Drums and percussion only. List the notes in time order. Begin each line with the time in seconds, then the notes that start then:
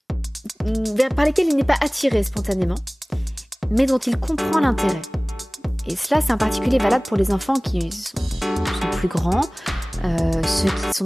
0.10 kick
0.24 closed hi-hat
0.35 open hi-hat
0.50 closed hi-hat
0.60 kick
0.75 closed hi-hat
0.85 open hi-hat
1.00 closed hi-hat
1.11 kick
1.25 closed hi-hat
1.36 open hi-hat
1.50 closed hi-hat
1.61 kick
1.76 closed hi-hat
1.86 open hi-hat
2.01 closed hi-hat
2.12 kick
2.26 closed hi-hat
2.37 kick, open hi-hat
2.51 closed hi-hat
2.62 kick
2.76 closed hi-hat
2.87 open hi-hat
3.02 closed hi-hat
3.12 kick
3.27 closed hi-hat
3.37 open hi-hat
3.52 closed hi-hat
3.63 kick
3.77 closed hi-hat
3.88 open hi-hat
4.03 closed hi-hat
4.13 kick
4.28 closed hi-hat
4.38 open hi-hat
4.53 closed hi-hat
4.64 kick
4.78 closed hi-hat
4.89 open hi-hat
5.04 closed hi-hat
5.14 kick
5.29 closed hi-hat
5.39 open hi-hat
5.54 closed hi-hat
5.64 kick
5.79 closed hi-hat
5.90 open hi-hat
6.04 closed hi-hat
6.15 kick
6.30 closed hi-hat
6.40 kick, open hi-hat
6.55 closed hi-hat
6.65 kick
6.80 closed hi-hat
6.91 open hi-hat
7.05 closed hi-hat
7.16 kick
7.30 closed hi-hat
7.41 open hi-hat
7.55 closed hi-hat
7.66 kick
7.81 closed hi-hat
7.91 open hi-hat
8.06 closed hi-hat
8.16 kick, closed hi-hat, crash
8.31 closed hi-hat
8.42 open hi-hat
8.56 closed hi-hat
8.66 kick, clap, closed hi-hat
8.81 closed hi-hat
8.92 open hi-hat
9.17 kick, closed hi-hat
9.32 closed hi-hat
9.42 open hi-hat
9.57 closed hi-hat
9.67 kick, clap, closed hi-hat
9.82 closed hi-hat
9.93 open hi-hat
10.18 kick, closed hi-hat
10.33 closed hi-hat
10.43 kick, open hi-hat
10.58 closed hi-hat
10.68 kick, clap, closed hi-hat
10.83 closed hi-hat